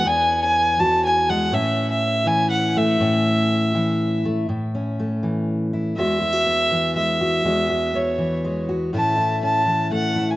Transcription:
<<
  \new Staff \with { instrumentName = "Fiddle" } { \time 3/4 \key e \major \tempo 4 = 122 gis''8. gis''8. a''8 gis''8 fis''8 | e''8. e''8. gis''8 fis''8 e''8~ | e''2~ e''8 r8 | r2. |
e''2 e''4~ | e''4 cis''4. r8 | a''4 a''4 fis''8. gis''16 | }
  \new Staff \with { instrumentName = "Steel-string acoustic guitar" } { \time 3/4 \key e \major << { b4. fis'4 gis8 | cis'4. e'4 a8 | cis'4. e'4 a8 | r8 cis'8 a4. e'8 |
<gis b fis'>8 e'16 fis'16 b4 gis8 fis'8 | <gis b fis'>8 fis'8 b4 gis8 fis'8 | <a cis' e'>8 e'8 cis'4 a8 e'8 | } \\ { e,4. e4. | a,4. e4. | a,4. e4. | a,4. e4. |
e,4. e4. | e,4. e4. | a,4. e4. | } >> }
>>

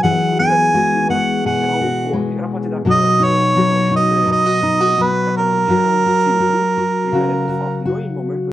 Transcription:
<<
  \new Staff \with { instrumentName = "Harmonica" } { \time 4/4 \key b \major \tempo 4 = 84 fis''8 gis''4 fis''8 fis''4 r4 | dis''8 cis''4 dis''8 dis''4 b'8 ais'8~ | ais'2. r4 | }
  \new Staff \with { instrumentName = "Steel-string acoustic guitar" } { \time 4/4 \key b \major << { gis'8 b8 fis'8 b8 gis'8 fis'4. | <fis dis' fis'>8 dis'8 fis'8 dis'8 dis'16 fis'16 dis'16 fis'4~ fis'16 | fis'8 fis'8 r8 fis'8 fis'8 fis'8 r4 | } \\ { <e fis>4 gis4 b,4 gis4 | b,4 fis4 b,4 fis4 | fis4 fis'8 r8 cis4 fis'4 | } >> }
>>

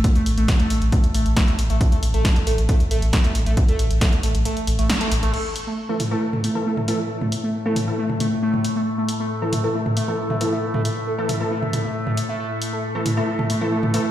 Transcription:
<<
  \new Staff \with { instrumentName = "Analog synth lead" } { \time 4/4 \key c \major \tempo 4 = 136 r16 a16 r16 a16 r16 a16 r8 a16 r16 a16 r16 a16 r8 a16 | r16 a16 r16 a16 r8 a16 r16 a16 r16 a16 r8 a16 r16 a16 | r16 a16 r8 a16 r16 a16 r16 a16 r8 a16 r16 a16 r16 a16 | a16 r8 a16 r16 a16 r16 a16 r8 a16 r16 a16 r16 a16 r16 |
r16 a16 r16 a16 r16 a16 r8 a16 r16 a16 r16 a16 r8 a16 | r16 a16 r16 a16 r8 a16 r16 a16 r16 a16 r8 a16 r16 a16 | r16 a16 r8 a16 r16 a16 r16 a16 r8 a16 r16 a16 r16 a16 | a16 r8 a16 r16 a16 r16 a16 r8 a16 r16 a16 r16 a16 r16 | }
  \new Staff \with { instrumentName = "Synth stab" } { \time 4/4 \key c \major r1 | r1 | r1 | r4 r16 <e a a'>16 r16 <e a a'>16 r8. <e a a'>8 r16 <e a a'>16 r16 |
r4 r16 <e a a'>16 r16 <e a a'>16 r2 | r4 r16 <e a a'>16 r16 <e a a'>16 r8. <e a a'>8 r16 <e a a'>16 r16 | r4 r16 <e a a'>16 r16 <e a a'>16 r2 | r4 r16 <e a a'>16 r16 <e a a'>16 r8. <e a a'>8 r16 <e a a'>16 r16 | }
  \new Staff \with { instrumentName = "Synth drone" } { \clef bass \time 4/4 \key c \major r1 | r1 | r1 | <a, a>1~ |
<a, a>1~ | <a, a>1~ | <a, a>1~ | <a, a>1 | }
  \new Staff \with { instrumentName = "Sub bass" } { \clef bass \time 4/4 \key c \major r8 a,,16 a,,16 r8 a,,16 a,,16 r8 a,,16 a,,16 r8 a,,16 a,,16 | r8 a,,16 a,,16 r8 a,,16 a,,16 r8 a,,16 a,,16 r8 a,,16 a,,16 | r8 a,,16 a,,16 r8 a,,16 a,,16 r8 a,,16 a,,16 r8 a,,16 a,,16 | r1 |
r1 | r1 | r1 | r1 | }
  \new DrumStaff \with { instrumentName = "Drums" } \drummode { \time 4/4 <hh bd>16 hh16 hho16 hh16 <hh bd sn>16 hh16 hho16 hh16 <hh bd>16 hh16 hho16 hh16 <hh bd sn>16 hh16 hho16 hh16 | <hh bd>16 hh16 hho16 hh16 <hh bd sn>16 hh16 hho16 hh16 <hh bd>16 hh16 hho16 hh16 <hh bd sn>16 hh16 hho16 hh16 | <hh bd>16 hh16 hho16 hh16 <hh bd sn>16 hh16 hho16 hh16 hh16 hh16 hho16 hh16 <hh sn>16 hh16 hho16 hh16 | cymc8 hho8 r8 <hho toml>8 r16 toml16 hho8 r16 toml16 hho8 |
r16 toml16 hho8 r8 <hho toml>8 r16 toml16 <hho toml>8 r16 toml16 hho8 | r8 hho8 r8 <hho toml>8 r16 toml16 hho8 r16 toml16 hho8 | r16 toml16 hho8 r8 <hho toml>8 r16 toml16 <hho toml>8 r16 toml16 hho8 | r8 hho8 r8 <hho toml>8 r16 toml16 hho8 r16 toml16 hho8 | }
>>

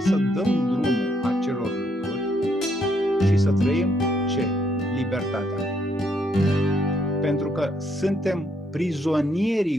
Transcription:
\new Staff \with { instrumentName = "Steel-string acoustic guitar" } { \time 4/4 \key g \major \tempo 4 = 76 g8 b8 g'8 b8 e'8 g'8 d'16 e'16 g'8 | g,8 b8 g'8 b8 d'8 g'8 d'8 g'8 | <g, d g b d' g'>1 | }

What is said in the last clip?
să dăm drumul acelor lucruri și să trăim ce? Libertatea pentru că suntem prizonierii